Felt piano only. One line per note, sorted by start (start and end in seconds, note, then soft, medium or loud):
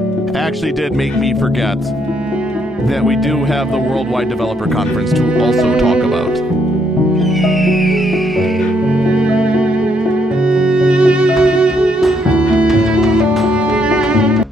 0.00 0.91 A2 soft
0.00 0.92 A3 soft
0.00 0.18 F#4 soft
0.00 0.43 G#4 soft
0.00 0.92 D5 soft
0.18 0.56 F#4 soft
0.43 0.66 G#4 soft
0.66 0.89 F#4 soft
0.90 2.74 C#2 soft
1.13 1.51 A3 soft
1.37 1.75 C#3 soft
1.62 1.99 E4 soft
1.85 2.22 E5 soft
2.08 2.45 E4 soft
2.32 2.55 F#4 soft
2.55 2.92 E4 soft
2.78 4.61 C#2 soft
3.01 3.38 A3 soft
3.24 3.61 C#3 soft
3.48 3.85 E4 soft
3.70 4.08 E5 soft
3.94 4.32 E4 soft
4.18 4.41 F#4 soft
4.41 4.65 E4 soft
4.65 6.47 D#2 soft
4.89 5.26 F#3 soft
5.11 5.49 D#3 soft
5.36 5.72 F#4 soft
5.58 5.95 D#5 soft
5.81 6.18 F#4 soft
6.04 6.27 G#4 soft
6.27 6.65 F#4 soft
6.50 8.34 D#2 soft
6.73 7.12 F#3 soft
6.97 7.35 D#3 soft
7.20 7.59 F#4 soft
7.44 7.82 D#5 soft
7.67 8.05 F#4 soft
7.90 8.14 G#4 soft
8.13 8.38 F#4 soft
8.36 10.26 F#2 soft
8.59 8.97 F#3 soft
8.82 9.21 C#3 soft
9.06 9.45 F#4 soft
9.29 9.70 E5 soft
9.54 9.96 F#4 soft
9.79 10.06 G#4 soft
10.06 10.46 F#4 soft
10.31 10.71 C#3 soft
10.56 10.95 F#3 soft
10.80 11.19 C#3 soft
11.05 11.44 F#4 soft
11.29 11.68 E5 soft
11.53 11.92 F#4 soft
11.77 12.01 G#4 soft
12.02 12.26 F#4 soft
12.25 14.12 D2 medium
12.49 12.87 A3 soft
12.73 13.11 A2 soft
12.97 13.35 F#4 soft
13.20 13.58 D5 soft
13.44 13.82 F#4 soft
13.68 13.92 G#4 soft
13.91 14.30 F#4 soft
14.14 14.43 A2 soft
14.39 14.43 A3 soft